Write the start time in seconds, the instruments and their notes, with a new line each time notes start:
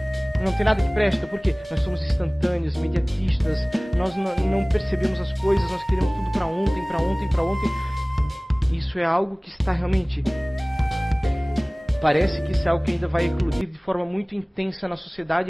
Already playing: fingered electric bass C2, flute D#5
0.14 closed hi-hat
0.35 fingered electric bass A#1, kick
0.46 fingered electric bass A1, flute G5, closed hi-hat
0.67 kick
0.79 fingered electric bass C#2, upright piano C#4 F4 G4 C5, flute F5, kick, closed hi-hat
1.11 flute D#5, snare, closed hi-hat
1.44 flute D5, kick, closed hi-hat
1.65 closed hi-hat
1.77 fingered electric bass D2, kick, closed hi-hat
2.10 kick, closed hi-hat
2.42 snare, closed hi-hat
2.74 upright piano B3 D#4 F4 A#4, closed hi-hat
2.96 fingered electric bass C2, kick
3.07 fingered electric bass G1, closed hi-hat
3.28 kick
3.40 fingered electric bass B1, flute D#5, kick, closed hi-hat
3.72 upright piano B3 D#4 F4 A#4, snare, closed hi-hat
3.93 kick
4.06 closed hi-hat
4.10 flute G5
4.26 closed hi-hat
4.37 fingered electric bass C2, upright piano D4 D#4 G4 A#4, flute G5, kick, closed hi-hat
4.42 flute F5
4.70 flute D#5, kick, closed hi-hat
5.03 snare, closed hi-hat
5.35 flute A#5, closed hi-hat
5.57 fingered electric bass A#1, kick
5.68 closed hi-hat
5.89 kick
6.00 fingered electric bass A1, upright piano D4 D#4 G4 C5, kick, closed hi-hat
6.05 flute A5
6.33 snare, closed hi-hat
6.63 upright piano D4 D#4 G4 C5, flute A5, kick, closed hi-hat
6.69 flute A#5
6.98 fingered electric bass C2, upright piano D4 D#4 G4 A#4, kick, closed hi-hat
7.31 flute C6, kick, closed hi-hat
7.64 snare, closed hi-hat
7.97 closed hi-hat
8.18 fingered electric bass D2, kick
8.30 closed hi-hat
8.50 kick
8.62 fingered electric bass C2, kick, closed hi-hat
9.60 fingered electric bass C2, kick, closed hi-hat
9.93 kick, closed hi-hat
10.24 upright piano C4 D#4 G4 A#4, flute D#5, snare, closed hi-hat
10.58 flute G5, closed hi-hat
10.79 fingered electric bass A#1, kick
10.91 fingered electric bass A1, closed hi-hat
11.12 kick
11.22 fingered electric bass C#2, upright piano C#4 F4 G4 C5, flute F5, kick, closed hi-hat
11.56 flute D#5, snare, closed hi-hat
11.89 flute D5, kick, closed hi-hat
12.20 fingered electric bass D2, upright piano C4 E4 F4 A4, kick, closed hi-hat
12.54 kick, closed hi-hat
12.87 snare, closed hi-hat
13.17 upright piano B3 D#4 F4 A#4, closed hi-hat
13.40 fingered electric bass C2, kick
13.50 fingered electric bass G1, upright piano B3 D#4 F4 A#4, closed hi-hat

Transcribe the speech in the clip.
Não tem nada que presta, porque nós somos instantâneos, imediatistas, nós não percebemos as coisas, nós queremos tudo para ontem, para ontem, para ontem. Isso é algo que está realmente. Parece que isso é algo que ainda vai eclodir de forma muito intensa na sociedade